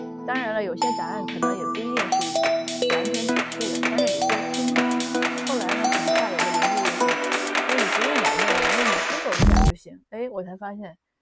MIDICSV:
0, 0, Header, 1, 8, 480
1, 0, Start_track
1, 0, Key_signature, 1, "minor"
1, 0, Tempo, 465116
1, 124, Time_signature, 4, 2, 24, 8
1, 10012, End_track
2, 0, Start_track
2, 0, Title_t, "Synth bell"
2, 0, Program_c, 0, 98
2, 843, Note_on_c, 0, 81, 91
2, 1020, Note_off_c, 0, 81, 0
2, 1470, Note_on_c, 0, 86, 87
2, 2044, Note_off_c, 0, 86, 0
2, 2190, Note_on_c, 0, 79, 86
2, 2401, Note_off_c, 0, 79, 0
2, 2430, Note_on_c, 0, 76, 83
2, 2490, Note_off_c, 0, 76, 0
2, 2523, Note_on_c, 0, 76, 76
2, 2617, Note_off_c, 0, 76, 0
2, 2910, Note_on_c, 0, 71, 85
2, 2970, Note_off_c, 0, 71, 0
2, 3003, Note_on_c, 0, 71, 75
2, 3097, Note_off_c, 0, 71, 0
2, 4110, Note_on_c, 0, 74, 87
2, 4250, Note_off_c, 0, 74, 0
2, 4350, Note_on_c, 0, 79, 83
2, 4684, Note_off_c, 0, 79, 0
2, 6030, Note_on_c, 0, 79, 89
2, 6241, Note_off_c, 0, 79, 0
2, 6271, Note_on_c, 0, 76, 87
2, 6330, Note_off_c, 0, 76, 0
2, 6365, Note_on_c, 0, 76, 73
2, 6458, Note_off_c, 0, 76, 0
2, 6604, Note_on_c, 0, 81, 86
2, 6698, Note_off_c, 0, 81, 0
2, 6751, Note_on_c, 0, 81, 75
2, 6811, Note_off_c, 0, 81, 0
2, 6844, Note_on_c, 0, 79, 88
2, 6938, Note_off_c, 0, 79, 0
2, 6990, Note_on_c, 0, 79, 72
2, 7050, Note_off_c, 0, 79, 0
2, 7230, Note_on_c, 0, 83, 96
2, 7370, Note_off_c, 0, 83, 0
2, 8523, Note_on_c, 0, 81, 95
2, 8699, Note_off_c, 0, 81, 0
2, 9150, Note_on_c, 0, 86, 96
2, 9244, Note_off_c, 0, 86, 0
2, 9870, Note_on_c, 0, 79, 87
2, 10012, Note_off_c, 0, 79, 0
2, 10012, End_track
3, 0, Start_track
3, 0, Title_t, "Ambient pad"
3, 0, Program_c, 1, 92
3, 0, Note_on_c, 1, 59, 81
3, 0, Note_on_c, 1, 64, 73
3, 0, Note_on_c, 1, 69, 89
3, 2003, Note_off_c, 1, 59, 0
3, 2004, Note_off_c, 1, 64, 0
3, 2034, Note_off_c, 1, 69, 0
3, 2043, Note_on_c, 1, 64, 77
3, 2044, Note_on_c, 1, 59, 78
3, 2044, Note_on_c, 1, 71, 92
3, 5845, Note_off_c, 1, 64, 0
3, 5883, Note_on_c, 1, 62, 78
3, 9202, Note_off_c, 1, 59, 0
3, 9202, Note_off_c, 1, 71, 0
3, 9210, Note_off_c, 1, 62, 0
3, 10012, End_track
4, 0, Start_track
4, 0, Title_t, "Synth stab"
4, 0, Program_c, 2, 62
4, 1471, Note_on_c, 2, 59, 87
4, 1471, Note_on_c, 2, 64, 79
4, 1471, Note_on_c, 2, 71, 98
4, 1578, Note_off_c, 2, 59, 0
4, 1578, Note_off_c, 2, 64, 0
4, 1578, Note_off_c, 2, 71, 0
4, 3391, Note_on_c, 2, 59, 79
4, 3391, Note_on_c, 2, 71, 93
4, 3392, Note_on_c, 2, 64, 79
4, 3499, Note_off_c, 2, 59, 0
4, 3499, Note_off_c, 2, 64, 0
4, 3499, Note_off_c, 2, 71, 0
4, 4924, Note_on_c, 2, 59, 81
4, 4924, Note_on_c, 2, 64, 73
4, 4924, Note_on_c, 2, 71, 95
4, 5141, Note_off_c, 2, 59, 0
4, 5141, Note_off_c, 2, 64, 0
4, 5141, Note_off_c, 2, 71, 0
4, 5309, Note_on_c, 2, 71, 99
4, 5310, Note_on_c, 2, 59, 91
4, 5310, Note_on_c, 2, 64, 81
4, 5418, Note_off_c, 2, 59, 0
4, 5418, Note_off_c, 2, 64, 0
4, 5418, Note_off_c, 2, 71, 0
4, 7230, Note_on_c, 2, 59, 83
4, 7230, Note_on_c, 2, 64, 76
4, 7230, Note_on_c, 2, 71, 97
4, 7338, Note_off_c, 2, 59, 0
4, 7338, Note_off_c, 2, 64, 0
4, 7338, Note_off_c, 2, 71, 0
4, 8763, Note_on_c, 2, 59, 84
4, 8763, Note_on_c, 2, 64, 77
4, 8763, Note_on_c, 2, 71, 95
4, 8981, Note_off_c, 2, 59, 0
4, 8981, Note_off_c, 2, 64, 0
4, 8981, Note_off_c, 2, 71, 0
4, 10012, End_track
5, 0, Start_track
5, 0, Title_t, "FM bass"
5, 0, Program_c, 3, 39
5, 9724, Note_on_c, 3, 28, 97
5, 9949, Note_off_c, 3, 28, 0
5, 9963, Note_on_c, 3, 38, 101
5, 10012, Note_off_c, 3, 38, 0
5, 10012, End_track
6, 0, Start_track
6, 0, Title_t, "Riser"
6, 0, Program_c, 4, 103
6, 2044, Note_on_c, 4, 60, 77
6, 9244, Note_off_c, 4, 60, 0
6, 10012, End_track
7, 0, Start_track
7, 0, Title_t, "Swell"
7, 0, Program_c, 5, 103
7, 8763, Note_on_c, 5, 60, 83
7, 9723, Note_off_c, 5, 60, 0
7, 10012, End_track
8, 0, Start_track
8, 0, Title_t, "Drums"
8, 364, Note_on_c, 9, 46, 96
8, 467, Note_off_c, 9, 46, 0
8, 844, Note_on_c, 9, 46, 84
8, 947, Note_off_c, 9, 46, 0
8, 1324, Note_on_c, 9, 46, 102
8, 1427, Note_off_c, 9, 46, 0
8, 1804, Note_on_c, 9, 46, 82
8, 1907, Note_off_c, 9, 46, 0
8, 2043, Note_on_c, 9, 39, 47
8, 2146, Note_off_c, 9, 39, 0
8, 2190, Note_on_c, 9, 42, 33
8, 2284, Note_on_c, 9, 46, 106
8, 2293, Note_off_c, 9, 42, 0
8, 2387, Note_off_c, 9, 46, 0
8, 2431, Note_on_c, 9, 42, 70
8, 2524, Note_on_c, 9, 39, 47
8, 2534, Note_off_c, 9, 42, 0
8, 2627, Note_off_c, 9, 39, 0
8, 2764, Note_on_c, 9, 46, 85
8, 2867, Note_off_c, 9, 46, 0
8, 2911, Note_on_c, 9, 42, 68
8, 3003, Note_on_c, 9, 39, 51
8, 3014, Note_off_c, 9, 42, 0
8, 3107, Note_off_c, 9, 39, 0
8, 3150, Note_on_c, 9, 42, 50
8, 3243, Note_on_c, 9, 46, 100
8, 3253, Note_off_c, 9, 42, 0
8, 3347, Note_off_c, 9, 46, 0
8, 3391, Note_on_c, 9, 42, 71
8, 3484, Note_on_c, 9, 39, 53
8, 3494, Note_off_c, 9, 42, 0
8, 3587, Note_off_c, 9, 39, 0
8, 3631, Note_on_c, 9, 42, 52
8, 3725, Note_on_c, 9, 46, 90
8, 3734, Note_off_c, 9, 42, 0
8, 3828, Note_off_c, 9, 46, 0
8, 3871, Note_on_c, 9, 42, 69
8, 3965, Note_on_c, 9, 39, 58
8, 3975, Note_off_c, 9, 42, 0
8, 4069, Note_off_c, 9, 39, 0
8, 4112, Note_on_c, 9, 42, 34
8, 4204, Note_on_c, 9, 46, 110
8, 4215, Note_off_c, 9, 42, 0
8, 4307, Note_off_c, 9, 46, 0
8, 4350, Note_on_c, 9, 42, 67
8, 4444, Note_on_c, 9, 39, 61
8, 4454, Note_off_c, 9, 42, 0
8, 4548, Note_off_c, 9, 39, 0
8, 4684, Note_on_c, 9, 46, 88
8, 4787, Note_off_c, 9, 46, 0
8, 4830, Note_on_c, 9, 42, 65
8, 4923, Note_on_c, 9, 39, 64
8, 4933, Note_off_c, 9, 42, 0
8, 5027, Note_off_c, 9, 39, 0
8, 5070, Note_on_c, 9, 42, 52
8, 5163, Note_on_c, 9, 46, 111
8, 5173, Note_off_c, 9, 42, 0
8, 5266, Note_off_c, 9, 46, 0
8, 5310, Note_on_c, 9, 42, 65
8, 5403, Note_on_c, 9, 39, 70
8, 5413, Note_off_c, 9, 42, 0
8, 5506, Note_off_c, 9, 39, 0
8, 5550, Note_on_c, 9, 42, 52
8, 5643, Note_on_c, 9, 46, 93
8, 5653, Note_off_c, 9, 42, 0
8, 5746, Note_off_c, 9, 46, 0
8, 5790, Note_on_c, 9, 42, 65
8, 5883, Note_on_c, 9, 39, 74
8, 5893, Note_off_c, 9, 42, 0
8, 5987, Note_off_c, 9, 39, 0
8, 6031, Note_on_c, 9, 42, 33
8, 6123, Note_on_c, 9, 39, 74
8, 6123, Note_on_c, 9, 46, 112
8, 6134, Note_off_c, 9, 42, 0
8, 6227, Note_off_c, 9, 39, 0
8, 6227, Note_off_c, 9, 46, 0
8, 6269, Note_on_c, 9, 42, 64
8, 6364, Note_on_c, 9, 39, 78
8, 6373, Note_off_c, 9, 42, 0
8, 6467, Note_off_c, 9, 39, 0
8, 6603, Note_on_c, 9, 39, 75
8, 6603, Note_on_c, 9, 46, 95
8, 6707, Note_off_c, 9, 39, 0
8, 6707, Note_off_c, 9, 46, 0
8, 6749, Note_on_c, 9, 42, 64
8, 6843, Note_on_c, 9, 39, 82
8, 6853, Note_off_c, 9, 42, 0
8, 6946, Note_off_c, 9, 39, 0
8, 6990, Note_on_c, 9, 42, 51
8, 7082, Note_on_c, 9, 39, 84
8, 7082, Note_on_c, 9, 46, 115
8, 7093, Note_off_c, 9, 42, 0
8, 7185, Note_off_c, 9, 39, 0
8, 7185, Note_off_c, 9, 46, 0
8, 7228, Note_on_c, 9, 42, 69
8, 7323, Note_on_c, 9, 39, 90
8, 7332, Note_off_c, 9, 42, 0
8, 7426, Note_off_c, 9, 39, 0
8, 7470, Note_on_c, 9, 42, 52
8, 7564, Note_on_c, 9, 39, 84
8, 7564, Note_on_c, 9, 46, 96
8, 7573, Note_off_c, 9, 42, 0
8, 7667, Note_off_c, 9, 39, 0
8, 7667, Note_off_c, 9, 46, 0
8, 7710, Note_on_c, 9, 42, 66
8, 7803, Note_on_c, 9, 39, 89
8, 7814, Note_off_c, 9, 42, 0
8, 7906, Note_off_c, 9, 39, 0
8, 7950, Note_on_c, 9, 39, 77
8, 7950, Note_on_c, 9, 42, 34
8, 8043, Note_off_c, 9, 39, 0
8, 8043, Note_on_c, 9, 39, 94
8, 8043, Note_on_c, 9, 46, 111
8, 8053, Note_off_c, 9, 42, 0
8, 8146, Note_off_c, 9, 39, 0
8, 8146, Note_off_c, 9, 46, 0
8, 8190, Note_on_c, 9, 39, 81
8, 8190, Note_on_c, 9, 42, 64
8, 8283, Note_off_c, 9, 39, 0
8, 8283, Note_on_c, 9, 39, 99
8, 8293, Note_off_c, 9, 42, 0
8, 8386, Note_off_c, 9, 39, 0
8, 8429, Note_on_c, 9, 39, 88
8, 8523, Note_off_c, 9, 39, 0
8, 8523, Note_on_c, 9, 39, 100
8, 8523, Note_on_c, 9, 46, 93
8, 8626, Note_off_c, 9, 39, 0
8, 8626, Note_off_c, 9, 46, 0
8, 8670, Note_on_c, 9, 39, 91
8, 8670, Note_on_c, 9, 42, 64
8, 8763, Note_off_c, 9, 39, 0
8, 8763, Note_on_c, 9, 39, 103
8, 8773, Note_off_c, 9, 42, 0
8, 8837, Note_off_c, 9, 39, 0
8, 8837, Note_on_c, 9, 39, 93
8, 8910, Note_off_c, 9, 39, 0
8, 8910, Note_on_c, 9, 39, 87
8, 8910, Note_on_c, 9, 42, 49
8, 8957, Note_off_c, 9, 39, 0
8, 8957, Note_on_c, 9, 39, 86
8, 9004, Note_off_c, 9, 39, 0
8, 9004, Note_on_c, 9, 39, 104
8, 9004, Note_on_c, 9, 46, 116
8, 9013, Note_off_c, 9, 42, 0
8, 9077, Note_off_c, 9, 39, 0
8, 9077, Note_on_c, 9, 39, 96
8, 9107, Note_off_c, 9, 46, 0
8, 9150, Note_off_c, 9, 39, 0
8, 9150, Note_on_c, 9, 39, 97
8, 9150, Note_on_c, 9, 42, 67
8, 9197, Note_off_c, 9, 39, 0
8, 9197, Note_on_c, 9, 39, 96
8, 9243, Note_on_c, 9, 38, 66
8, 9254, Note_off_c, 9, 42, 0
8, 9300, Note_off_c, 9, 39, 0
8, 9347, Note_off_c, 9, 38, 0
8, 9391, Note_on_c, 9, 38, 62
8, 9494, Note_off_c, 9, 38, 0
8, 9630, Note_on_c, 9, 38, 85
8, 9724, Note_on_c, 9, 36, 125
8, 9724, Note_on_c, 9, 49, 104
8, 9733, Note_off_c, 9, 38, 0
8, 9827, Note_off_c, 9, 36, 0
8, 9827, Note_off_c, 9, 49, 0
8, 9964, Note_on_c, 9, 46, 108
8, 10012, Note_off_c, 9, 46, 0
8, 10012, End_track
0, 0, End_of_file